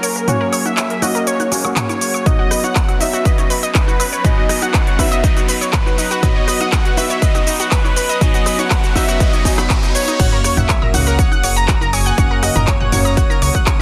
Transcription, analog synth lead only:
0.00 0.29 A#4 medium
0.28 0.67 C#5 loud
0.66 1.04 E5 loud
1.02 1.26 D#5 loud
1.27 1.50 C#5 medium
1.77 2.28 C#5 medium
2.26 2.65 D#5 loud
2.64 3.00 F#5 loud
3.01 3.27 E5 loud
3.25 3.50 D#5 medium
3.75 4.26 B4 medium
4.24 4.64 D#5 loud
4.62 5.01 F#5 loud
4.99 5.23 E5 loud
5.24 5.35 D#5 medium
5.73 6.25 B4 medium
6.23 6.62 D#5 loud
6.61 6.97 F#5 loud
6.97 7.24 E5 loud
7.22 7.47 D#5 medium
7.72 8.23 B4 medium
8.21 8.60 D#5 loud
8.59 8.95 F#5 loud
8.96 9.22 E5 loud
9.21 9.45 D#5 medium
9.95 10.53 C#5 loud
10.57 10.91 E5 loud
10.94 11.58 F#5 loud
11.56 11.95 A#5 loud
11.93 12.17 G#5 loud
12.18 12.44 F#5 loud
12.43 12.69 D#5 loud
12.68 13.67 C#5 medium

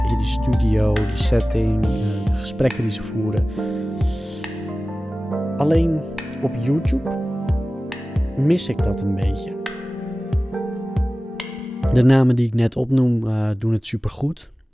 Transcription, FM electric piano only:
0.00 0.88 A#2 medium
0.00 0.88 A3 medium
0.00 0.88 A#3 medium
0.00 0.88 C4 medium
0.00 1.41 D5 medium
0.00 1.85 A5 medium
0.00 0.10 A#5 medium
0.10 0.50 A#5 medium
0.54 0.94 G5 medium
0.97 1.19 F5 medium
1.21 1.39 F5 medium
1.41 1.81 D5 medium
1.83 3.48 G3 medium
1.83 3.49 D#4 medium
1.83 3.49 A4 medium
1.83 3.49 C5 medium
1.83 3.49 F5 loud
3.57 5.22 G3 medium
3.57 5.22 D#4 medium
3.57 4.01 A4 medium
3.57 4.01 C5 medium
3.57 4.02 F5 medium
4.68 4.87 D#5 medium
4.68 4.87 C6 medium
4.88 5.11 C5 medium
4.88 5.10 A5 medium
5.12 5.53 A4 medium
5.12 5.53 F5 medium
5.31 6.96 G3 medium
5.31 6.96 G4 medium
5.31 6.96 A#4 medium
5.31 6.97 C5 medium
5.31 6.97 D5 medium
5.31 6.97 E5 loud
7.05 8.70 G3 medium
7.05 8.70 G4 medium
7.05 8.70 A#4 medium
7.05 8.71 C5 medium
7.05 8.71 D5 medium
7.05 8.71 G5 medium
8.78 10.44 G3 medium
8.78 10.44 G4 medium
8.78 10.44 A4 medium
8.78 10.45 A#4 medium
8.78 10.45 F5 loud
10.52 11.81 G3 medium
10.52 11.82 G4 medium
10.52 11.84 A4 medium
10.52 11.82 A#4 medium
10.52 11.84 G5 medium
11.83 12.04 G3 medium
11.83 12.04 G4 medium
11.83 12.04 A#4 medium
11.83 12.04 C5 medium
11.83 12.04 D5 medium
11.83 12.04 E5 loud

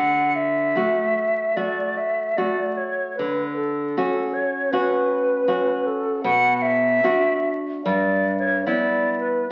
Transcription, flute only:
0.00 0.37 F#5 medium
0.36 1.58 E5 medium
1.57 1.99 D5 soft
1.97 2.39 E5 soft
2.37 2.79 D5 soft
2.77 3.16 C#5 soft
3.17 3.55 B4 soft
3.56 4.35 A4 medium
4.33 4.73 C#5 soft
4.72 5.88 B4 medium
5.86 6.23 A4 soft
6.24 6.64 F#5 medium
6.62 7.56 E5 medium
7.84 8.35 D5 medium
8.39 8.64 C#5 medium
8.65 9.19 D5 medium
9.20 9.48 B4 medium

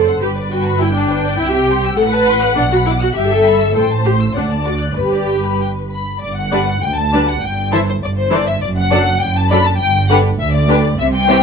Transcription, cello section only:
0.00 0.18 F#2 soft
0.22 1.39 G2 medium
1.40 1.97 C3 medium
1.98 2.56 A2 medium
2.57 3.16 B2 medium
3.17 3.75 G2 medium
3.76 4.37 A2 medium
4.36 4.98 D2 medium
4.98 6.03 G2 soft
6.23 6.73 G2 medium
6.84 7.33 D2 medium
7.43 7.92 G2 medium
8.02 8.52 G2 medium
8.62 9.11 F#2 medium
9.21 9.71 F#2 medium
9.80 10.30 G2 medium
10.39 10.89 D2 medium
10.99 11.43 C3 medium

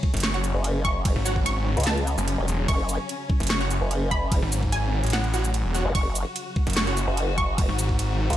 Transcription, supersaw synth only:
0.34 0.44 F#4 medium
0.34 0.43 C#5 medium
0.34 0.43 F#5 loud
1.25 1.36 F#4 medium
1.25 1.36 C#5 medium
1.25 1.36 F#5 loud
3.61 3.70 F#4 medium
3.61 3.70 C#5 medium
3.61 3.70 F#5 loud
5.34 5.44 F#4 medium
5.34 5.44 C#5 medium
5.34 5.44 F#5 loud
5.74 5.85 F#4 medium
5.74 5.85 C#5 medium
5.74 5.85 F#5 medium
6.87 6.97 F#4 medium
6.87 6.97 C#5 medium
6.87 6.97 F#5 loud

